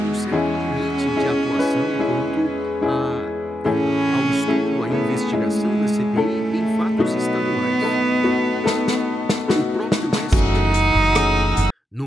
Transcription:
0.00 0.29 E2 soft
0.00 0.29 B2 soft
0.00 0.29 G#3 medium
0.00 0.35 B3 medium
0.00 0.34 D#4 medium
0.00 0.33 E4 soft
0.00 0.29 F#4 medium
0.00 0.33 G#4 medium
0.00 downlifter medium
0.32 3.62 E2 soft
0.32 3.62 E3 soft
0.32 1.11 G#3 medium
0.32 1.12 C#4 medium
0.32 3.21 C#4 medium
0.32 1.12 E4 medium
0.32 1.12 G#4 medium
1.15 1.55 G#3 medium
1.15 1.56 C#4 medium
1.15 1.56 E4 medium
1.15 1.56 G#4 medium
1.57 1.97 G#3 medium
1.57 1.97 C#4 medium
1.57 1.98 E4 soft
1.57 1.98 B4 medium
1.99 2.78 G#3 medium
1.99 2.78 C#4 medium
1.99 2.79 E4 medium
1.99 2.79 G#4 medium
2.81 3.61 G#3 medium
2.81 3.61 C#4 medium
2.81 3.62 E4 medium
2.81 3.62 G#4 medium
3.65 6.95 A2 medium
3.65 6.95 E3 soft
3.65 4.45 A3 medium
3.65 4.45 C#4 medium
3.65 4.88 C#4 loud
3.65 4.45 E4 medium
3.65 4.45 G#4 medium
4.48 4.88 A3 medium
4.48 4.88 C#4 medium
4.48 4.89 E4 medium
4.48 4.89 G#4 medium
4.90 5.30 A3 medium
4.90 5.36 B3 medium
4.90 5.30 C#4 soft
4.90 5.30 E4 soft
4.90 5.31 G#4 medium
5.32 6.12 G#3 medium
5.32 6.20 G#3 medium
5.32 6.12 C#4 soft
5.32 6.12 E4 medium
5.32 6.12 G#4 medium
6.16 6.95 A3 medium
6.16 7.02 A3 medium
6.16 6.95 C#4 medium
6.16 6.96 E4 medium
6.16 6.96 A4 medium
6.98 10.29 B2 soft
6.98 10.29 F#3 medium
6.98 7.78 A3 medium
6.98 7.78 B3 medium
6.98 9.92 B3 medium
6.98 7.79 D#4 medium
6.98 7.79 F#4 medium
7.82 8.21 A3 medium
7.82 8.22 B3 medium
7.82 8.22 D#4 medium
7.82 8.23 A4 medium
8.23 8.62 A3 medium
8.23 8.63 B3 soft
8.23 8.63 D#4 soft
8.23 8.64 F#4 medium
8.64 9.44 A3 medium
8.64 9.44 B3 medium
8.64 9.45 D#4 medium
8.64 9.45 A4 medium
8.64 snare soft
8.88 snare soft
9.29 snare medium
9.48 10.28 A3 medium
9.48 10.28 B3 medium
9.48 10.28 D#4 medium
9.48 10.29 F#4 medium
9.48 snare medium
9.92 snare medium
10.13 snare medium
10.31 10.91 F#1 medium
10.31 11.53 C#3 soft
10.31 11.12 E3 soft
10.31 11.11 A3 medium
10.31 11.12 C#4 soft
10.31 11.70 D#4 loud
10.31 11.70 F#4 medium
10.31 11.12 F#4 medium
10.31 11.70 F#5 medium
10.31 11.70 E6 medium
10.31 kick loud
10.31 crash medium
10.54 cross-stick soft
10.74 closed hi-hat medium
10.95 11.54 F#1 medium
11.15 11.70 E3 medium
11.15 11.70 A3 medium
11.15 11.70 C#4 medium
11.15 11.70 G#4 medium
11.15 cross-stick loud
11.15 closed hi-hat medium
11.57 11.70 F#1 medium
11.57 closed hi-hat medium

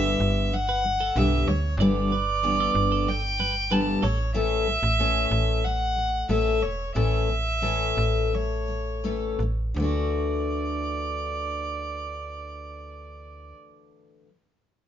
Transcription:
0.00 0.16 G1 medium
0.00 0.51 G2 medium
0.00 0.52 D3 medium
0.00 0.54 E3 medium
0.00 0.53 G3 medium
0.00 0.53 B3 medium
0.00 0.53 G4 medium
0.00 0.18 A4 medium
0.00 0.55 E5 medium
0.20 1.12 G1 medium
0.52 0.78 G2 medium
0.52 0.78 D3 medium
0.52 0.79 E3 medium
0.52 1.19 F#5 medium
0.69 0.84 B4 medium
0.84 1.10 G2 soft
0.84 1.10 D3 soft
0.84 1.10 E3 soft
1.01 1.16 A4 medium
1.16 1.45 B1 medium
1.16 1.47 G2 medium
1.16 1.48 D3 medium
1.16 1.48 E3 medium
1.16 1.48 G3 medium
1.16 1.48 B3 medium
1.16 1.49 G4 medium
1.16 1.49 E5 medium
1.47 1.77 D2 medium
1.47 1.73 G2 soft
1.47 1.74 D3 soft
1.47 1.74 E3 soft
1.47 1.79 C#5 medium
1.77 2.70 G1 loud
1.77 2.11 G2 medium
1.77 2.12 D3 medium
1.77 2.12 E3 medium
1.77 2.12 G3 medium
1.77 3.10 D5 loud
1.77 2.10 D5 medium
1.81 2.12 B3 medium
1.81 2.12 G4 medium
2.12 2.37 G2 soft
2.12 2.38 D3 soft
2.12 2.42 B4 medium
2.43 3.06 G2 medium
2.43 3.07 D3 medium
2.43 3.09 E3 medium
2.43 3.07 G3 medium
2.43 3.07 B3 medium
2.43 3.07 G4 medium
2.60 2.75 A4 medium
2.75 3.98 G1 medium
2.92 3.22 A4 medium
3.07 3.32 G2 soft
3.07 3.33 D3 soft
3.07 3.33 E3 medium
3.07 3.74 G5 loud
3.39 3.64 G2 soft
3.39 3.65 D3 soft
3.39 3.65 E3 soft
3.39 3.54 B4 medium
3.70 4.02 G2 medium
3.70 4.02 D3 medium
3.70 4.03 E3 medium
3.70 4.03 G3 medium
3.70 4.03 B3 medium
3.70 4.03 G4 medium
3.70 3.86 B4 medium
3.70 4.04 A5 medium
4.02 4.78 A1 medium
4.02 4.28 A2 soft
4.02 4.18 A4 medium
4.02 4.34 C#5 medium
4.34 4.66 A2 medium
4.34 4.66 E3 medium
4.34 4.67 A3 medium
4.34 4.67 C#4 medium
4.34 4.67 A4 medium
4.34 5.66 E5 loud
4.67 4.92 A2 soft
4.67 4.93 E3 soft
4.83 5.27 A1 medium
4.99 5.63 A2 medium
4.99 5.65 E3 medium
4.99 6.29 A3 medium
4.99 5.64 C#4 medium
4.99 6.30 A4 medium
5.31 6.24 A1 medium
5.64 5.89 A2 soft
5.64 5.90 E3 medium
5.64 6.29 F#5 medium
5.96 6.22 A2 soft
5.96 6.23 E3 soft
6.29 6.64 A1 medium
6.29 6.60 A2 medium
6.29 6.62 E3 medium
6.29 6.62 A3 medium
6.29 6.62 C#4 medium
6.29 6.62 A4 medium
6.29 6.64 E5 medium
6.61 6.93 E1 medium
6.61 6.88 A2 soft
6.61 6.89 E3 soft
6.61 6.95 C#5 medium
6.95 7.94 A1 loud
6.95 7.28 A2 medium
6.95 7.29 E3 medium
6.95 7.29 A3 medium
6.95 7.29 C#4 medium
6.95 7.29 A4 medium
6.95 8.36 E5 medium
7.29 7.56 A2 soft
7.29 7.57 E3 soft
7.62 8.32 A2 medium
7.62 8.34 E3 medium
7.62 9.04 A3 medium
7.62 8.32 C#4 medium
7.62 9.05 A4 medium
7.97 9.36 A1 medium
8.33 8.61 A2 soft
8.33 8.62 E3 medium
8.33 9.41 C#5 medium
8.68 8.96 A2 soft
8.68 8.97 E3 soft
9.04 9.39 A2 medium
9.04 9.40 E3 medium
9.04 9.41 A3 medium
9.04 9.41 C#4 medium
9.04 9.41 A4 medium
9.39 9.74 A1 medium
9.39 9.70 A2 soft
9.39 9.71 E3 soft
9.74 13.54 D2 medium
9.74 14.27 D3 medium
9.74 14.28 E3 medium
9.79 14.29 A3 medium
9.79 14.31 D4 medium
9.79 13.55 D5 medium
9.84 14.31 F#4 medium

